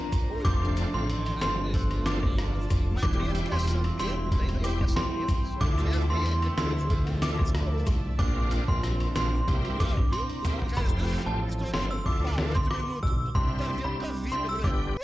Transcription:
Already playing: clean electric guitar A#3 F4 A#4 D5, ambient pad D4 C5 A#5, synth bell A#5
0.12 kick, closed hi-hat, cabasa, high woodblock
0.44 analog synth bass F1, clean electric guitar F3 C5, tonewheel organ A3 C4 D4 F4, ambient pad F4 D5 A5, synth bell D6, kick, closed hi-hat
0.62 high woodblock
0.77 clean electric guitar D4, closed hi-hat, cabasa
0.94 analog synth bass A1, tonewheel organ A3 C4 D4 F4, synth bell C6
1.09 clean electric guitar A4, closed hi-hat
1.26 closed hi-hat, high woodblock
1.41 analog synth bass G1, tonewheel organ A3 C4 D4 F4, clean electric guitar C5, synth bell C6, snare, closed hi-hat, cabasa
1.74 clean electric guitar D4 A4 C5, kick, closed hi-hat
1.91 closed hi-hat, high woodblock
2.06 tonewheel organ A3 C4 D4 F4, synth bell D6, snare, closed hi-hat, cabasa
2.23 kick, high woodblock
2.38 cross-stick, closed hi-hat
2.70 analog synth bass F1, kick, closed hi-hat, cabasa, high woodblock
3.02 analog synth bass E1, clean electric guitar E3 E4, tonewheel organ G3 C4 E4 G4, ambient pad E4 C5 G5, synth bell D6, kick, closed hi-hat
3.20 high woodblock
3.35 clean electric guitar G3, closed hi-hat, cabasa
3.52 analog synth bass E1, tonewheel organ G3 C4 E4 G4, synth bell C6
3.67 clean electric guitar A#3, closed hi-hat
3.84 clean electric guitar C4, closed hi-hat, high woodblock
3.99 analog synth bass E1, tonewheel organ G3 C4 E4 G4, clean electric guitar E4, synth bell C6, closed hi-hat, cabasa
4.32 clean electric guitar G3 C4 E4, kick, closed hi-hat
4.49 closed hi-hat, high woodblock
4.64 tonewheel organ G3 C4 E4 G4, synth bell D6, closed hi-hat, cabasa
4.81 kick, high woodblock
4.96 synth bell C6, cross-stick, snare, closed hi-hat
5.28 kick, closed hi-hat, cabasa, high woodblock
5.61 analog synth bass D2, clean electric guitar D3 E4, tonewheel organ A3 D4 E4 F4, ambient pad D5 E5 A5, synth bell D6, kick, closed hi-hat
5.78 high woodblock
5.93 closed hi-hat, cabasa
6.10 analog synth bass E2, tonewheel organ A3 D4 E4 F4, synth bell C6
6.25 clean electric guitar G3, closed hi-hat
6.42 clean electric guitar A3, closed hi-hat, high woodblock
6.57 analog synth bass D2, tonewheel organ A3 D4 E4 F4, clean electric guitar E4, synth bell C6, snare, closed hi-hat, cabasa
6.90 clean electric guitar F3 A3 E4, kick, closed hi-hat
7.07 closed hi-hat, high woodblock
7.22 tonewheel organ A3 D4 E4 F4, synth bell D6, snare, closed hi-hat, cabasa
7.39 kick, high woodblock
7.55 cross-stick, closed hi-hat
7.86 analog synth bass C2, kick, closed hi-hat, cabasa, high woodblock
8.19 analog synth bass A#1, clean electric guitar A#2 D4, tonewheel organ A#3 C4 D4 F4, ambient pad A#5, synth bell D6, kick, closed hi-hat
8.36 high woodblock
8.51 clean electric guitar F3, closed hi-hat, cabasa
8.68 analog synth bass A#1, tonewheel organ A#3 C4 D4 F4, synth bell C6, kick
8.83 clean electric guitar C4, cross-stick, closed hi-hat
9.00 closed hi-hat, high woodblock
9.15 analog synth bass A#1, tonewheel organ A#3 C4 D4 F4, clean electric guitar D4, synth bell C6, snare, closed hi-hat, cabasa
9.48 analog synth bass C2, clean electric guitar C3, tonewheel organ A#3 C4 E4 G4, kick, closed hi-hat
9.65 closed hi-hat, high woodblock
9.80 tonewheel organ A#3 C4 E4 G4, synth bell D6, kick, snare, closed hi-hat, cabasa
9.97 kick, high woodblock
10.12 synth bell C6, closed hi-hat, high tom
10.30 closed hi-hat
10.44 tonewheel organ A#3 C4 E4 G4, closed hi-hat, mid tom, cabasa, high woodblock
10.62 floor tom
10.77 analog synth bass F1, clean electric guitar F3, tonewheel organ A3 C4 F4 G4, synth bell B5, kick
11.26 analog synth bass A1, tonewheel organ A3 C4 F4 G4, synth bell A5
11.41 clean electric guitar C4 F4 A4
11.73 analog synth bass G1, tonewheel organ A3 C4 F4 G4, clean electric guitar C4, synth bell C6, snare
11.91 synth bell E6
12.06 analog synth bass D2, clean electric guitar D3, tonewheel organ A3 D4 E4 F4, synth bell D6, kick
12.38 tonewheel organ A3 D4 E4 F4, snare
12.55 synth bell C6, kick
12.71 synth bell D6, cross-stick
13.03 analog synth bass B1, synth bell E6, kick
13.35 analog synth bass C2, clean electric guitar C3, tonewheel organ G3 C4 D4 E4, synth bell C6, kick
13.84 analog synth bass C2, tonewheel organ G3 C4 D4 E4, synth bell B5
14.00 clean electric guitar C4 D4 G4
14.32 analog synth bass C2, tonewheel organ G3 C4 D4 E4, clean electric guitar C4, synth bell C6
14.49 synth bell E6
14.64 analog synth bass G1, tonewheel organ G3 B3 D4 G4, clean electric guitar G3, synth bell D6, kick

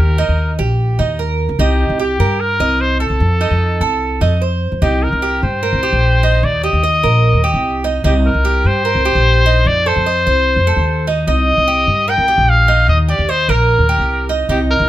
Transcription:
Already playing: cuban tres G4
0.00 upright bass D#2, trumpet A#4
0.18 cuban tres D#4
0.29 upright bass D#2
0.59 upright bass A#1, cuban tres G4
0.99 upright bass D#2, cuban tres D#4
1.19 cuban tres A#4
1.49 upright bass C#2
1.59 upright bass C2, cuban tres D#4, trumpet G4
1.89 upright bass C2
1.99 cuban tres G4, trumpet G4
2.19 upright bass G2, cuban tres A#4
2.40 trumpet A#4
2.60 upright bass C2, cuban tres D#5
2.81 trumpet C5
3.00 cuban tres A4, trumpet A4
3.10 upright bass C2
3.20 upright bass F2
3.41 cuban tres D#4
3.51 upright bass F2
3.81 upright bass C2, cuban tres A4
4.21 upright bass F2, cuban tres D#4
4.42 cuban tres C5
4.72 upright bass F2
4.82 upright bass C2, cuban tres D#4, trumpet G4
5.03 trumpet A#4
5.12 upright bass C2
5.22 cuban tres G4
5.43 upright bass G2, trumpet C5
5.63 cuban tres A#4
5.73 upright bass C2
5.83 cuban tres G4
5.92 upright bass A#1
6.23 cuban tres D#4
6.43 upright bass D#2, trumpet D5
6.63 cuban tres G4, trumpet D#5
6.73 upright bass D#2
6.83 cuban tres D#5
7.03 upright bass A#1, cuban tres A#4
7.33 upright bass D#2
7.44 cuban tres G4
7.54 upright bass C2
7.84 cuban tres D#4
8.04 upright bass C2, cuban tres D#4, trumpet G4
8.26 trumpet A#4
8.34 upright bass C2
8.45 cuban tres G4
8.65 upright bass G2, trumpet C5
8.85 cuban tres A#4
8.95 upright bass C2
9.05 cuban tres G4
9.15 upright bass A#1
9.46 cuban tres D#4
9.66 upright bass F2, trumpet D5
9.86 cuban tres A4, trumpet C5
9.96 upright bass F2
10.06 cuban tres D#5
10.27 upright bass C2, cuban tres C5
10.56 upright bass F2
10.67 cuban tres A4
10.76 upright bass D#2
11.07 cuban tres D#4
11.27 upright bass C2, cuban tres D#4, trumpet D#5
11.57 upright bass C2
11.68 cuban tres G4
11.87 upright bass G2
12.08 cuban tres A#4, trumpet G5
12.18 upright bass C2
12.28 cuban tres G4
12.38 upright bass A#1
12.49 trumpet F5
12.68 cuban tres D#4
12.88 upright bass D#2, trumpet D#5
13.08 cuban tres G4, trumpet D5
13.19 upright bass D#2
13.29 trumpet C5, cuban tres D#5
13.48 upright bass A#1, cuban tres A#4, trumpet A#4
13.79 upright bass D#2
13.89 cuban tres G4
13.99 upright bass C2
14.29 cuban tres D#4
14.49 upright bass C2, cuban tres D#4, trumpet G4
14.70 trumpet A#4
14.80 upright bass C2

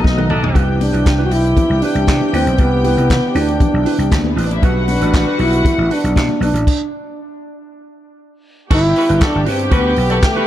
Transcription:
Already playing: french horn section D#3 A3 B3 F#4, trombone B3, string section D#4 D#5
0.04 slap bass B1, muted clean electric guitar stroke, kick, snare, high conga
0.17 clean electric guitar D#4 A4 B4, high tom, high conga
0.30 slap bass B1, horn section E3 D4 A4, mid tom
0.42 muted clean electric guitar stroke, floor tom
0.54 slap bass C2, french horn section C3 E3 B3 D4, clean electric guitar D4 E4 B4, string section G4 G5, kick, closed hi-hat, muted conga
0.81 trombone D4, open hi-hat, muted conga
0.93 slap bass B1, clean electric guitar D4 E4 B4, closed hi-hat
1.06 slap bass C2, kick, snare, clap, closed hi-hat, high conga
1.18 clean electric guitar D4 E4 B4
1.25 trombone F#4
1.31 slap bass B1, trombone E4, open hi-hat
1.44 muted clean electric guitar stroke, closed hi-hat
1.57 muted clean electric guitar stroke, kick, closed hi-hat, muted conga, low conga
1.70 slap bass C2, muted clean electric guitar stroke
1.82 trombone D4, clean electric guitar D4 E4 B4, open hi-hat, muted conga
1.95 slap bass C2, closed hi-hat
2.07 slap bass C3, muted clean electric guitar stroke, kick, snare, clap, closed hi-hat, high conga
2.21 muted clean electric guitar stroke, high conga
2.33 slap bass D2, trombone C4, clean electric guitar D4 E4 B4, open hi-hat, high conga
2.46 slap bass B1, muted clean electric guitar stroke, closed hi-hat
2.58 slap bass C2, trombone B3, clean electric guitar D4 E4 B4, kick, closed hi-hat, muted conga
2.84 clean electric guitar D4 E4 B4, open hi-hat, muted conga
2.97 slap bass C2, clean electric guitar D4 E4 B4, closed hi-hat
3.10 kick, snare, clap, closed hi-hat, high conga
3.24 muted clean electric guitar stroke
3.35 slap bass D2, clean electric guitar D4 E4 B4, trombone D4, open hi-hat
3.48 closed hi-hat
3.60 kick, closed hi-hat, muted conga, low conga
3.74 slap bass B1, muted clean electric guitar stroke
3.86 clean electric guitar D4 E4 B4, open hi-hat, muted conga
3.98 slap bass C2, closed hi-hat
4.11 slap bass D2, muted clean electric guitar stroke, kick, snare, clap, closed hi-hat, high conga
4.24 muted clean electric guitar stroke, high conga
4.29 string section B3 B4
4.36 slap bass A1, string section C4 C5, clean electric guitar D4 E4 B4, open hi-hat, high conga
4.45 string section D4 D5
4.51 string section E4 E5, muted clean electric guitar stroke, closed hi-hat
4.62 slap bass B1, french horn section D3 G3 F#4, horn section G3 F#4 B4, clean electric guitar D4 F#4 B4, string section F#4 F#5, kick, closed hi-hat, muted conga
4.88 trombone D4, muted clean electric guitar stroke, open hi-hat, muted conga
5.01 slap bass A1, clean electric guitar D4 F#4 B4, closed hi-hat
5.13 kick, snare, clap, closed hi-hat, high conga
5.27 clean electric guitar D4 F#4 B4
5.39 slap bass B1, trombone E4, muted clean electric guitar stroke, open hi-hat
5.53 muted clean electric guitar stroke, closed hi-hat
5.65 muted clean electric guitar stroke, kick, closed hi-hat, muted conga, low conga
5.78 slap bass A1, muted clean electric guitar stroke
5.91 clean electric guitar D4 F#4 B4, trombone D4, open hi-hat, muted conga
6.04 slap bass B1, muted clean electric guitar stroke, closed hi-hat
6.16 slap bass B2, muted clean electric guitar stroke, kick, snare, clap, closed hi-hat, high conga
6.29 muted clean electric guitar stroke, high conga
6.40 slap bass B1, clean electric guitar D4 F#4 B4, trombone D4, open hi-hat, high conga
6.53 slap bass A1, muted clean electric guitar stroke, closed hi-hat
6.67 kick, crash
8.69 slap bass G1, french horn section D3 G3 B3 G4, horn section A3 F#4 A4, clean electric guitar D4 F#4 B4, string section G4 G5, kick, crash
8.75 trombone E4
8.84 muted clean electric guitar stroke
8.96 horn section G3 F#4 B4, muted clean electric guitar stroke, open hi-hat
9.09 slap bass G1, clean electric guitar D4 F#4 B4, closed hi-hat
9.21 horn section A3 F#4 A4, kick, snare, clap, closed hi-hat
9.26 trombone D4
9.35 slap bass G1, muted clean electric guitar stroke
9.46 slap bass G2, clean electric guitar D4 F#4 B4, open hi-hat
9.51 trombone C4
9.59 muted clean electric guitar stroke, closed hi-hat
9.70 slap bass D2, horn section G3 F#4 B4, clean electric guitar D4 F#4 B4, kick, closed hi-hat
9.77 trombone B3
9.85 horn section G3 F#4 B4, muted clean electric guitar stroke
9.96 slap bass B1, muted clean electric guitar stroke, open hi-hat
10.10 horn section A3 F#4 A4, clean electric guitar D4 F#4 D5, closed hi-hat
10.22 muted clean electric guitar stroke, kick, snare, clap, closed hi-hat
10.27 trombone A3
10.36 horn section G3 F#4 B4, clean electric guitar D4 F#4 B4

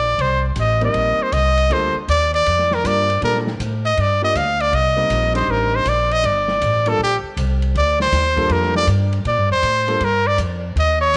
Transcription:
Already playing: upright bass A#1, trumpet D5
0.18 upright bass C2, trumpet C5, kick, ride
0.56 upright bass A1, kick, hi-hat pedal, ride
0.60 trumpet D#5
0.81 grand piano G3 A#3 C4 D#4 A#4, trumpet D#5, ride
0.94 upright bass A#1, kick, ride
1.18 muted upright bass stroke
1.23 trumpet C5
1.32 upright bass C2, trumpet D#5, kick, hi-hat pedal, ride
1.58 ride
1.70 upright bass D2, grand piano G3 A#3 D4 F4 A4, trumpet C5, kick, ride
1.95 muted upright bass stroke
2.08 upright bass D#2, trumpet D5, kick, hi-hat pedal, ride
2.34 trumpet D5, ride
2.46 upright bass F2, kick, ride
2.59 snare
2.71 trumpet A#4, snare
2.83 upright bass G2, grand piano G3 A#3 D4 F4 A#4, kick, hi-hat pedal, ride
2.87 trumpet D5
3.10 ride
3.21 upright bass A#2, grand piano G3 A#3 D4 F4 A4, trumpet A#4, kick, ride
3.35 snare
3.47 snare
3.59 upright bass A2, kick, hi-hat pedal, ride
3.85 trumpet D#5, ride
3.97 upright bass G2, trumpet D5, kick, ride
4.21 grand piano G3 A#3 D4 F4 G4, trumpet D#5
4.35 upright bass D2, trumpet F5, kick, hi-hat pedal, ride
4.60 trumpet D5, ride
4.72 upright bass C2, trumpet D#5, kick, ride
4.97 grand piano G3 A#3 C4 D#4 A#4
5.10 upright bass A#1, kick, hi-hat pedal, ride
5.34 grand piano G3 C4 D4 D#4 C5, trumpet C5, ride
5.47 upright bass A1, trumpet A#4, kick
5.76 trumpet C5
5.85 upright bass A#1, trumpet D5, kick, hi-hat pedal, ride
6.11 trumpet D#5, ride
6.23 upright bass G1, trumpet D5, kick, ride
6.48 snare
6.61 upright bass A1, kick, hi-hat pedal, ride
6.86 grand piano G3 A#3 D4 F4 A4, trumpet A4, ride
6.99 upright bass A#1, kick
7.04 trumpet G4
7.23 muted upright bass stroke
7.37 upright bass C2, kick, hi-hat pedal, ride
7.62 ride
7.75 upright bass D2, trumpet D5, kick, ride
8.00 trumpet C5, snare
8.12 upright bass D#2, kick, snare, hi-hat pedal, ride
8.36 grand piano G3 A#3 D4 F4 A4, kick, ride
8.49 upright bass F2, trumpet A#4, kick, ride
8.62 snare
8.75 trumpet D5, snare
8.87 upright bass G2, kick, hi-hat pedal, ride
9.13 ride
9.25 upright bass A#2, trumpet D5, kick, ride
9.38 upright bass G2
9.50 upright bass F2, trumpet C5
9.63 upright bass A2, kick, hi-hat pedal, ride
9.87 grand piano G3 A#3 D4 F4 A4, ride
10.00 upright bass G2, kick, ride
10.05 trumpet A#4
10.27 trumpet D5
10.38 upright bass F2, kick, hi-hat pedal, ride
10.76 upright bass D#2, trumpet D#5, kick, ride
11.01 trumpet C#5

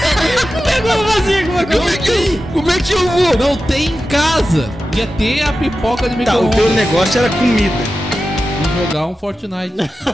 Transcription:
Already playing: clean electric guitar G3 B3 D4
0.11 picked electric bass B1, clean electric guitar B2 F#3 B3 D4 F#4, kick, floor tom
0.39 picked electric bass B1
0.51 floor tom
0.65 picked electric bass B1, clean electric guitar F#3 B3 D4 F#4, kick
0.77 floor tom
0.91 floor tom
1.04 mid tom
1.18 picked electric bass B1, clean electric guitar B2 F#3 B3 D4 F#4, kick, floor tom
1.45 clean electric guitar B3 D4 F#4, floor tom
1.72 picked electric bass B1, clean electric guitar F#3 B3 D4 F#4, kick, floor tom, mid tom
1.86 floor tom
2.00 picked electric bass D#2, clean electric guitar B3 D4 F#4, floor tom
2.26 picked electric bass E1, clean electric guitar E2 B2 E3 G#3 B3 E4, kick, floor tom
2.66 floor tom
2.80 picked electric bass E1, clean electric guitar E3 G#3 B3 E4, kick
2.93 floor tom
3.07 picked electric bass E1, floor tom, mid tom
3.20 mid tom
3.33 picked electric bass E1, clean electric guitar E2 B2 E3 G#3 B3 E4, kick, floor tom
3.59 picked electric bass E1, clean electric guitar E3 G#3 B3 E4, floor tom
3.86 picked electric bass E1, clean electric guitar E3 G#3 B3 E4, kick, floor tom, mid tom
3.99 floor tom
4.12 picked electric bass E1, clean electric guitar E3 G#3 B3 E4, floor tom
4.39 picked electric bass A1, clean electric guitar A2 E3 A3 C#4 E4, kick, floor tom
4.67 picked electric bass A1
4.80 floor tom
4.93 picked electric bass A1, clean electric guitar E3 A3 C#4 E4, kick, snare
5.20 floor tom
5.45 picked electric bass D2, clean electric guitar D3 A3 C4 F#4, kick, floor tom
5.72 clean electric guitar A3 C4 F#4, floor tom
5.99 picked electric bass D2, clean electric guitar D3 A3 C4 F#4, lead electric guitar F#4 F#5, kick, floor tom, mid tom
6.13 floor tom
6.25 picked electric bass D2, clean electric guitar A3 C4 F#4, floor tom
6.52 picked electric bass G1, distorted electric guitar G2 D3 G3 B3 D4, lead electric guitar G4 G5, kick, crash
6.78 picked electric bass G1, distorted electric guitar G2 D3 G3 B3 D4, ride
7.05 picked electric bass G1, distorted electric guitar G2 D3 G3 B3 D4, lead electric guitar E4 E5, snare, ride
7.31 picked electric bass G1, distorted electric guitar G2 D3 G3 B3 D4, lead electric guitar F4 F5, ride
7.46 snare
7.57 picked electric bass G1, distorted electric guitar G2 D3 G3 B3 D4, kick, ride
7.85 picked electric bass G1, distorted electric guitar G2 D3 G3 B3 D4, ride
8.11 picked electric bass G1, distorted electric guitar G2 D3 G3 B3 D4, lead electric guitar G4 G5, snare, ride
8.36 picked electric bass G1, distorted electric guitar G2 D3 G3 B3 D4, kick, ride
8.63 picked electric bass A#1, distorted electric guitar A#2 F3 A#3 D4, lead electric guitar F4 F5, kick, ride
8.90 distorted electric guitar A#2 F3

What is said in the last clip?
Como é que eu- Como é que, como é que eu vou? Não tem em casa! Ia ter a pipoca de Tá, micro-ondas. o teu negócio era comida. E jogar um Fortnite.